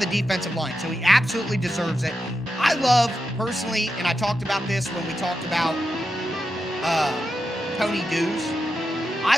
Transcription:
0.00 0.11 C2 loud
0.12 0.27 B1 medium
0.32 0.51 F#2 medium
0.52 0.67 B1 medium
0.71 0.88 B1 loud
0.89 1.05 B1 medium
1.10 1.26 B1 medium
1.29 1.47 C2 loud
1.48 1.64 B1 medium
1.68 1.88 G2 loud
1.88 2.04 B1 medium
2.08 2.26 B1 loud
2.27 2.44 B1 medium
2.47 2.67 B1 loud
2.68 2.87 E2 loud
2.88 3.04 B1 medium
3.08 3.27 C2 loud
3.28 3.43 B1 medium
3.47 3.66 F#2 loud
3.68 3.83 B1 medium
3.87 4.06 B1 loud
4.07 4.22 B1 medium
4.27 4.42 B1 medium
4.45 4.64 C2 loud
4.66 4.81 B1 medium
4.85 5.04 C2 loud
5.04 5.23 B1 loud
5.23 5.42 C2 loud
5.43 5.61 B1 loud
5.62 5.69 B1 medium
5.62 5.70 F#2 loud
5.62 5.94 D#4 medium
5.70 5.77 B1 medium
5.70 5.78 F#2 medium
5.77 5.85 B1 medium
5.77 5.86 F#2 medium
5.85 5.93 B1 medium
5.85 5.94 F#2 medium
5.93 6.01 B1 medium
5.93 6.02 F#2 loud
5.93 6.03 E4 medium
6.02 6.10 B1 medium
6.02 6.10 F#2 medium
6.02 6.32 F#4 medium
6.10 6.16 B1 medium
6.10 6.17 F#2 loud
6.17 6.24 B1 medium
6.17 6.25 F#2 medium
6.24 6.32 B1 medium
6.24 6.33 F#2 loud
6.33 6.40 B1 medium
6.33 6.40 F#2 medium
6.33 6.44 G4 medium
6.40 6.49 B1 medium
6.40 6.48 F#2 loud
6.40 6.82 F#4 loud
6.49 6.56 B1 medium
6.49 6.56 F#2 medium
6.56 6.64 B1 medium
6.56 6.64 F#2 loud
6.64 6.72 B1 medium
6.64 6.72 F#2 medium
6.72 6.80 B1 medium
6.72 6.80 F#2 medium
6.80 6.88 B1 medium
6.80 6.89 F#2 medium
6.80 7.02 G4 loud
6.88 6.94 B1 medium
6.88 6.95 F#2 medium
6.95 7.02 B1 medium
6.95 7.03 F#2 medium
7.03 7.11 B1 medium
7.03 7.11 F#2 medium
7.03 7.22 A4 loud
7.11 7.19 B1 medium
7.11 7.20 F#2 medium
7.21 7.28 B1 loud
7.21 7.29 F#2 medium
7.21 7.82 B4 loud
7.29 7.37 B1 medium
7.29 7.37 F#2 medium
7.38 7.43 B1 medium
7.38 7.44 F#2 medium
7.43 7.51 B1 medium
7.43 7.52 F#2 medium
7.51 7.59 B1 medium
7.51 7.61 F#2 medium
7.60 7.68 B1 medium
7.60 7.67 F#2 medium
7.68 7.76 B1 medium
7.68 7.76 F#2 medium
7.76 7.83 B1 medium
7.76 7.83 F#2 medium
7.82 7.91 B1 medium
7.82 7.92 F#2 medium
7.82 8.01 E4 medium
7.91 7.99 B1 medium
7.91 7.99 F#2 medium
8.00 8.07 B1 medium
8.00 8.07 F#2 loud
8.00 8.21 F#4 loud
8.08 8.15 B1 medium
8.08 8.15 F#2 medium
8.15 8.21 B1 medium
8.15 8.23 F#2 medium
8.21 8.29 B1 medium
8.21 8.31 F#2 medium
8.21 8.39 E4 medium
8.30 8.38 B1 medium
8.30 8.38 F#2 medium
8.39 8.46 B1 medium
8.39 8.46 F#2 medium
8.39 8.68 D#4 medium
8.46 8.54 B1 medium
8.46 8.55 F#2 medium
8.55 8.61 B1 medium
8.55 8.61 F#2 medium
8.61 8.69 B1 medium
8.61 8.69 F#2 medium
8.70 8.77 B1 medium
8.70 8.78 F#2 medium
8.76 8.85 E2 loud
8.76 8.86 B2 medium
8.76 9.07 E4 medium
8.85 8.93 E2 medium
8.85 8.94 B2 medium
8.93 9.01 E2 medium
8.93 9.01 B2 medium
9.02 9.08 E2 medium
9.02 9.09 B2 medium
9.02 9.13 F#4 loud
9.09 9.16 E2 medium
9.09 9.17 B2 medium
9.09 9.31 G4 medium
9.17 9.24 E2 medium
9.17 9.24 B2 medium
9.24 9.31 E2 medium
9.24 9.31 B2 medium

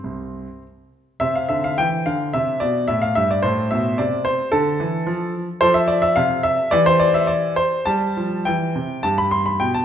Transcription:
0.00 0.45 C2 soft
0.00 0.62 C4 medium
1.20 1.49 C3 medium
1.20 3.40 C5 soft
1.20 1.35 E5 loud
1.35 1.50 F5 medium
1.49 1.77 D3 medium
1.49 1.64 E5 medium
1.64 1.78 F5 medium
1.78 2.05 E3 medium
1.78 2.06 G5 loud
2.06 2.33 D3 medium
2.06 2.34 F5 medium
2.33 2.61 C3 medium
2.33 2.61 E5 medium
2.60 2.88 B2 medium
2.60 2.89 D5 medium
2.88 3.15 A2 medium
2.88 3.02 E5 loud
3.02 3.16 F5 medium
3.15 3.43 G2 medium
3.15 3.30 E5 loud
3.31 3.44 D5 medium
3.43 3.70 A2 medium
3.43 3.71 C5 medium
3.71 3.97 B2 medium
3.71 3.98 E5 medium
3.98 4.38 C3 medium
3.98 4.26 D5 medium
4.25 4.52 C5 loud
4.52 4.78 D3 medium
4.52 5.34 A4 loud
4.80 5.06 E3 medium
5.07 5.46 F3 medium
5.61 6.01 F3 medium
5.61 6.68 A4 medium
5.61 5.75 C5 loud
5.74 5.88 E5 loud
5.88 6.02 D5 medium
6.02 6.16 E5 loud
6.16 6.57 C3 medium
6.16 6.44 F5 loud
6.43 6.72 E5 loud
6.71 7.55 E3 medium
6.71 7.83 G4 medium
6.71 6.86 D5 loud
6.86 7.00 C5 loud
7.00 7.14 D5 loud
7.14 7.29 E5 loud
7.27 7.57 D5 loud
7.56 7.86 C5 loud
7.85 8.15 G3 medium
7.85 8.99 G4 soft
7.85 8.45 A5 loud
8.17 8.45 F3 medium
8.45 8.74 E3 medium
8.45 9.03 G5 medium
8.75 9.02 C3 medium
9.03 9.45 G2 medium
9.03 9.84 G4 soft
9.03 9.18 A5 loud
9.18 9.32 B5 loud
9.31 9.46 C6 medium
9.46 9.60 B5 medium
9.60 9.84 B2 medium
9.60 9.75 G5 medium
9.74 9.84 A5 medium

